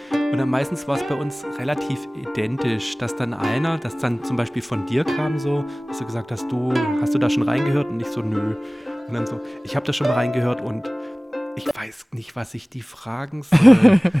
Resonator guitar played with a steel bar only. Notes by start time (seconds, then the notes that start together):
Already playing: D4
0.13 D4
0.95 G4
3.44 F4
5.08 F4
5.19 E4
6.75 D4
7.58 F4
8.91 E4
10.04 E5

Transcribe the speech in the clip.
Und dann meistens war es bei uns relativ identisch, dass dann einer, dass dann zum Beispiel von dir kam so, dass du gesagt hast, du, hast du da schon reingehört? Und ich so, nö. Und dann so, ich habe da schon mal reingehört und ich weiß nicht, was ich die fragen soll.